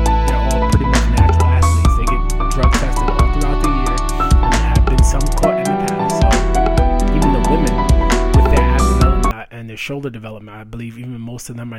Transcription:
Already playing: A1 A3 E4 B4
0.06 A5, closed hi-hat
0.28 A5, closed hi-hat
0.51 closed hi-hat
0.62 B5
0.72 A1, kick, closed hi-hat
0.84 B5
0.95 snare, clap, closed hi-hat
1.17 E2 A5, kick, closed hi-hat
1.29 cross-stick
1.40 B5, cross-stick, closed hi-hat
1.62 C#6, open hi-hat
1.85 D1 E3 D4 F#4 D6, kick, closed hi-hat
2.07 C#6, closed hi-hat
2.30 closed hi-hat
2.40 D6
2.51 closed hi-hat
2.63 D1 C#6, kick
2.74 snare, clap, closed hi-hat
2.96 B5, closed hi-hat
3.08 cross-stick
3.19 D1 C#6, kick, cross-stick, closed hi-hat
3.41 closed hi-hat
3.64 D6, closed hi-hat
3.86 D6, closed hi-hat
3.98 closed hi-hat
4.09 closed hi-hat
4.20 E6
4.31 D1, kick, closed hi-hat
4.43 A5
4.53 A1, snare, clap, closed hi-hat
4.75 F#1, kick, closed hi-hat
4.87 cross-stick
4.98 D1, kick, closed hi-hat
5.21 closed hi-hat, open hi-hat
5.26 closed hi-hat
5.32 closed hi-hat
5.38 closed hi-hat
5.43 F#3 B3 E4 E5, closed hi-hat
5.65 G3 G5, closed hi-hat
5.88 closed hi-hat
5.99 A5
6.10 E4, closed hi-hat
6.22 E1 G5, kick
6.32 F#4, snare, clap, closed hi-hat
6.55 E4 F#5, closed hi-hat
6.66 cross-stick
6.77 E1 B3 G5, kick, cross-stick, closed hi-hat
7.00 G3, closed hi-hat
7.22 F#3 A5, closed hi-hat
7.44 G3 A5, closed hi-hat
7.67 closed hi-hat
7.78 B5
7.89 E1 E4, kick, closed hi-hat
8.01 B5
8.11 F#4, snare, clap, closed hi-hat
8.34 B1 E4 A5, kick, closed hi-hat
8.45 cross-stick
8.57 B3 B5, cross-stick, closed hi-hat
8.79 G3 D6, open hi-hat
9.01 E1 F#3 E6, kick, closed hi-hat
9.24 G3 C#6, closed hi-hat

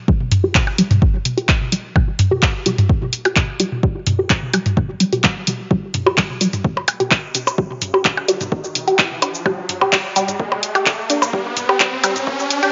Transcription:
0.08 G3, kick
0.20 high tom
0.32 mid tom, open hi-hat
0.44 G4
0.55 G3, kick, clap, high tom
0.67 percussion blips
0.78 G3, open hi-hat
0.91 mid tom, open hi-hat, high tom
1.02 A#3, kick
1.25 open hi-hat, high tom
1.37 G4, open hi-hat
1.49 kick, clap
1.61 high tom
1.72 G3, open hi-hat
1.96 G3, kick, high tom, percussion blips
2.19 mid tom, open hi-hat
2.31 G4, high tom
2.43 G3, kick, clap
2.66 G3, open hi-hat, high tom
2.78 mid tom, open hi-hat
2.89 A#3, kick
3.02 high tom
3.13 open hi-hat
3.25 G4, open hi-hat, percussion blips
3.36 kick, clap, high tom
3.60 G3, open hi-hat
3.72 high tom
3.83 G3, kick
4.07 mid tom, open hi-hat, high tom
4.19 G4
4.30 G3, kick, clap
4.43 high tom
4.54 G3, open hi-hat, percussion blips
4.66 mid tom, open hi-hat
4.77 A#3, kick, high tom
5.00 G3, open hi-hat
5.12 G4, open hi-hat, high tom
5.24 G3, kick, clap
5.47 G3, open hi-hat, high tom
5.71 G3, kick, riser
5.94 mid tom, open hi-hat, high tom
6.06 G4, percussion blips
6.18 G3, kick, clap
6.30 high tom
6.41 G3, open hi-hat, shaker
6.53 mid tom, open hi-hat, shaker
6.64 A#3, kick, high tom
6.77 percussion blips
6.88 open hi-hat, percussion blips
7.00 G4, open hi-hat, high tom
7.11 kick, clap
7.35 D4, open hi-hat, high tom, shaker
7.47 percussion blips, shaker
7.58 G3, kick
7.71 high tom
7.82 mid tom, open hi-hat, shaker
7.94 G4, percussion blips
8.05 G3, kick, clap, high tom
8.17 percussion blips
8.28 G3, open hi-hat, shaker
8.41 mid tom, open hi-hat, high tom, shaker
8.52 A#3, kick
8.64 shaker
8.75 open hi-hat, high tom
8.88 G4, open hi-hat
8.99 kick, clap
9.11 high tom
9.22 D4, open hi-hat, percussion blips
9.34 shaker
9.46 G3, kick, high tom, percussion blips
9.69 mid tom, open hi-hat
9.81 G4, high tom, percussion blips
9.93 G3, kick, clap
10.16 G3, open hi-hat, high tom, shaker
10.28 mid tom, open hi-hat, shaker
10.39 A#3, kick
10.52 high tom, percussion blips
10.63 open hi-hat
10.75 G4, open hi-hat, percussion blips
10.86 kick, clap, high tom
11.10 D4, open hi-hat, shaker
11.22 high tom, percussion blips, shaker
11.33 G3, kick
11.57 mid tom, open hi-hat, high tom, shaker
11.69 G4, percussion blips
11.80 G3, kick, clap
11.93 high tom
12.04 G3, open hi-hat, percussion blips, shaker
12.16 mid tom, open hi-hat, shaker
12.27 A#3, kick, high tom
12.39 shaker
12.51 open hi-hat
12.63 G4, open hi-hat, high tom

